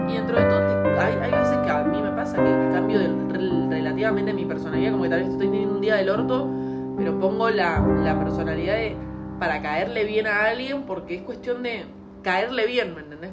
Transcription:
Already playing: G2 D3 F3 C4 C5 D#5 F5
0.36 G2 B4 D5
0.85 D3 C5
1.33 B3 D5
1.85 D4
2.37 C3 D#4 C5
2.93 G3
3.50 C3
4.10 G3
4.73 C3
5.42 G3
6.16 C3
6.97 G3
7.75 C2 G2
7.81 D#3 C4
7.87 G4 C5

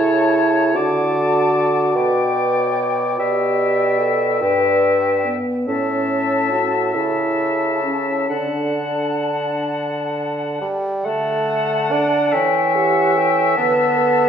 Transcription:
Already playing: C#3 E4 A4 C#5 A5
0.73 D3 F#4 A4 D5 A5
1.94 B2 B4 D5 G5
2.58 C#5
3.17 B2 G4 D5 E5 G5
3.99 A4
4.40 G2 B4 D5 E5 G5
5.26 B3
5.66 A2 C#4 A4 E5 A5
6.51 F#4
6.93 C#3 E4 A4 E5 A5
7.83 C#4
8.28 D3 D4 A4 F#5 A5
10.61 G3
11.04 D3 A3 F#5 A5
11.92 D4
12.32 E3 C#4 A4 E5 G5
12.75 G4 F#5
13.16 A4 G5
13.56 D3 B3 B4 A5
13.96 A4

